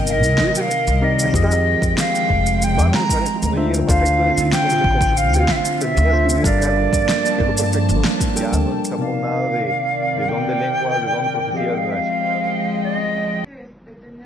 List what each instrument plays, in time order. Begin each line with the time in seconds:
Already playing: upright bass G1, tine electric piano C3 C4 D#4 A#4 D#5, analog synth pad D#3 A#4 D#5
0.07 flute F5, shaker
0.12 flute D#5
0.23 upright bass C2, shaker
0.38 kick, snare
0.55 flute G5, shaker
0.60 flute F5
0.71 shaker
0.87 upright bass C2, shaker
1.01 tine electric piano C3 C4 D#4 A#4 D5, flute D#5
1.19 shaker
1.33 upright bass F2, tine electric piano F3 C4 G4 G#4 D#5, analog synth pad G#3 G5, flute D#5, kick, shaker
1.51 shaker
1.82 upright bass F2, kick, shaker
1.98 flute F5, snare, shaker
2.15 shaker
2.29 upright bass F1, kick
2.46 shaker
2.62 flute G5, shaker
2.78 upright bass F2, shaker
2.94 flute A#5, snare
3.09 kick, shaker
3.26 shaker
3.42 upright bass D2, shaker
3.56 tine electric piano D3 D4 F4 C5 E5, analog synth pad C4 F4
3.74 shaker
3.87 upright bass D2, tine electric piano D3 D4 F4 C5 F5, flute F5, kick, shaker
4.06 shaker
4.37 upright bass D2, shaker
4.52 flute G5, snare, shaker
4.70 shaker
4.84 upright bass A1, kick
5.01 kick, shaker
5.17 flute F5, shaker
5.33 upright bass D2, flute G5, shaker
5.39 flute F5
5.48 flute E5, kick, snare
5.56 flute F5
5.65 shaker
5.74 flute F5
5.81 flute E5, shaker
5.97 upright bass D2, shaker
6.12 tine electric piano D3 D4 F4 C5 E5
6.29 shaker
6.43 upright bass G1, analog synth pad F3 A#3 A5, tine electric piano G3 D4 A4 A#4 F5, flute D5, kick, shaker
6.62 shaker
6.93 upright bass G1, kick, shaker
7.09 snare, shaker
7.25 shaker
7.40 upright bass G2, kick
7.57 shaker
7.73 shaker
7.89 upright bass G1, shaker
8.04 snare
8.20 kick, shaker
8.35 tine electric piano G3 D4 A4 A#4 G5, shaker
8.52 upright bass D2, shaker
8.85 shaker
8.98 tine electric piano C3 C4 D#4 A#4 D5, analog synth pad D#3 C4 A#4 D5, flute F5
10.28 flute G5
11.53 tine electric piano F3 C4 G4 G#4 D#5, analog synth pad F3 G#3 D#5 G5, flute F5
11.74 flute F5 G5
11.91 flute E5 F5
12.84 flute D#5